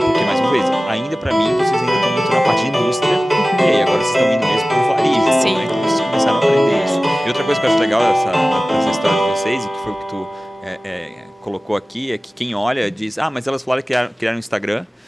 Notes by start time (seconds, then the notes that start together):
0.01 E4
0.15 G2 D4 B4
0.29 C4
0.44 B3
0.58 C4
0.73 D4
1.31 E4
1.45 F#4
1.59 G4
1.74 A4
1.88 G2 B4
2.03 D5
2.17 A4
2.31 G4 C5
2.45 A2 B4
2.74 B2 D5
3.02 D3 F#4 F#5
3.30 D3 A4 B4
3.45 G4
3.59 C3 F#4 C5
3.73 G4
3.86 B2 A4 D5
4.00 B4
4.14 C3 C5 E5
4.42 D3 B4 F#5
4.57 A4
4.70 B2 G4 G5
4.98 A2 F#4
5.13 E4
5.26 C3 C4 A5
5.41 B2
5.55 D4
5.69 A2
5.83 G2 E4
5.99 D4
6.13 A2 C4
6.28 B3
6.42 C#3 C#4 E5
6.57 E4
6.72 F#2 D4
6.88 C#4
7.03 D3 D4 B4
7.35 G2 D5
7.51 E5
7.67 A2 E4 F#5
8.00 B2 D4 G5
8.33 D3 C4 A5
8.51 B3
8.69 A2 C4
8.87 D4
9.05 G2 G3 B3 D4 D5